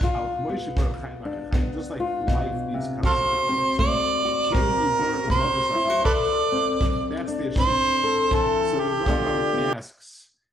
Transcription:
0.01 steel-string acoustic guitar G2 F4, kick
0.49 steel-string acoustic guitar B3
0.77 steel-string acoustic guitar D3, kick
1.25 steel-string acoustic guitar D4
1.53 steel-string acoustic guitar G2 B3, kick
2.00 steel-string acoustic guitar F4
2.27 steel-string acoustic guitar B2, kick
2.74 steel-string acoustic guitar C3
3.03 steel-string acoustic guitar D3 F#4, harmonica F4 A4 C5, kick
3.49 steel-string acoustic guitar C4
3.79 steel-string acoustic guitar A3, harmonica D5, kick
4.25 steel-string acoustic guitar F#4
4.53 steel-string acoustic guitar A2 C4, harmonica A#4, kick
4.99 steel-string acoustic guitar F#4
5.27 steel-string acoustic guitar A3, harmonica C5, kick
5.75 steel-string acoustic guitar E4
5.90 steel-string acoustic guitar F#4
6.05 steel-string acoustic guitar D3 A4, harmonica A4 B4 D5, kick
6.52 steel-string acoustic guitar C4
6.81 steel-string acoustic guitar F#3, kick
7.28 steel-string acoustic guitar D4
7.56 steel-string acoustic guitar A2 C4, harmonica C5, kick
8.04 steel-string acoustic guitar A4
8.31 steel-string acoustic guitar E3, harmonica A4, kick
8.80 harmonica G4
9.06 steel-string acoustic guitar G2 D3 B3 D4 F4, kick
9.53 steel-string acoustic guitar B3

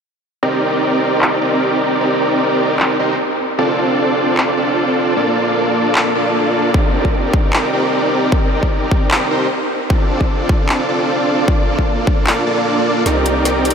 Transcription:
0.43 supersaw synth C4 D#4 G4 A#4 D5
1.22 clap
1.41 supersaw synth C4 D#4 G4 A#4 D5
2.01 supersaw synth C4 D#4 G4 A#4 D5
2.80 clap
2.99 supersaw synth C4 D#4 G4 A#4 C5
3.59 supersaw synth C4 D4 F4 A4 D5
4.38 clap
4.57 supersaw synth C4 D4 F4 A4 D5
5.16 supersaw synth A#3 D4 F4 A4 D5
5.95 clap
6.15 supersaw synth A#3 D4 F4 A4 D5
6.74 supersaw synth C4 D#4 G4 A#4 D5, kick
7.05 kick
7.33 kick
7.53 clap
7.73 supersaw synth C4 D#4 G4 A#4 D5
8.32 supersaw synth C4 D#4 G4 A#4 D5, kick
8.63 kick
8.91 kick
9.11 clap
9.31 supersaw synth C4 D#4 G4 A#4 C5
9.90 supersaw synth C4 D4 F4 A4 D5, kick
10.21 kick
10.49 kick
10.69 clap
10.89 supersaw synth C4 D4 F4 A4 D5
11.48 supersaw synth A#3 D4 F4 A4 D5, kick
11.79 kick
12.07 kick
12.27 clap
12.47 supersaw synth A#3 D4 F4 A4 D5
13.06 808-style bass C2, supersaw synth C4 D#4 G4 A#4 D5, snare, closed hi-hat
13.26 closed hi-hat
13.45 snare, closed hi-hat
13.65 closed hi-hat
13.70 closed hi-hat

